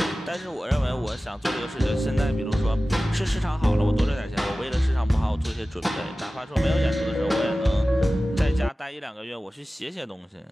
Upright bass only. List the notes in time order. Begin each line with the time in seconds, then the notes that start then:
0.71 A#1
1.81 A1
2.54 G1
2.91 A1
3.27 A1
3.64 G#1
4.74 C2
5.10 D#2
6.57 C#2
7.66 B1
8.03 A#1
8.39 C2